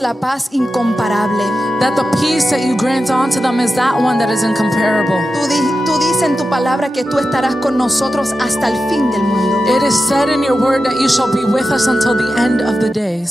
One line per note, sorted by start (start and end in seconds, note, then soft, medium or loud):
0.00 0.22 B2 soft
0.00 0.21 D4 soft
0.00 0.10 F#4 soft
0.00 0.22 F#5 soft
0.58 3.04 B2 medium
0.58 1.46 F#3 medium
0.58 1.47 F#4 medium
0.58 2.28 C#5 medium
0.58 1.03 C#6 loud
1.01 2.27 B5 medium
1.44 1.88 A3 medium
1.44 3.09 D4 medium
1.87 2.29 G3 medium
2.26 3.90 F#3 medium
2.26 3.07 B4 medium
2.26 2.70 F#5 medium
2.68 3.90 G5 loud
3.08 3.92 D3 medium
3.08 3.52 D4 medium
3.08 3.91 B4 medium
3.51 3.92 B3 medium
3.90 4.73 C#3 medium
3.90 5.45 E3 medium
3.90 4.74 E4 medium
3.90 4.70 C#5 medium
3.90 4.31 G#5 medium
4.30 5.50 A#5 loud
4.70 5.49 A#2 medium
4.70 5.10 C#4 medium
4.70 5.50 C#5 medium
5.11 5.51 D#4 medium
5.47 6.80 B2 medium
5.47 6.26 F#3 medium
5.47 5.90 D4 medium
5.47 6.28 B4 medium
5.47 6.80 B5 loud
5.88 6.29 F#4 medium
6.26 6.80 F#3 medium
6.26 6.69 E4 medium
6.26 6.80 D5 medium
6.67 8.33 D4 medium
7.05 10.06 D2 medium
7.05 7.84 B3 medium
7.05 7.78 D5 medium
7.05 7.46 E6 loud
7.45 8.58 D6 medium
7.82 10.11 A3 medium
7.82 9.31 D5 medium
8.57 10.13 F#4 medium
8.57 8.97 A5 medium
8.95 10.11 B5 loud
9.34 9.74 D5 medium
9.72 10.09 E5 medium
10.09 10.83 E2 medium
10.09 10.86 C#4 medium
10.09 10.86 E4 medium
10.09 10.83 E5 medium
10.09 10.49 C#6 loud
10.47 11.61 E6 loud
10.84 11.62 C#2 medium
10.84 11.61 B3 medium
10.84 11.22 G4 medium
10.84 12.37 E5 medium
11.23 11.62 G4 medium
11.60 12.93 D2 medium
11.60 12.34 A3 medium
11.60 12.35 F#4 medium
11.60 12.86 F#6 loud
12.35 12.93 A3 medium
12.35 12.93 D4 medium
12.35 12.93 D5 medium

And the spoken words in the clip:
la paz incomparable. That the peace that you grant unto them is that one that is incomparable. Tú, di- tú dices en tu palabra que tú estarás con nosotros hasta el fin del mundo. It is said in your word that you shall be with us until the end of the days.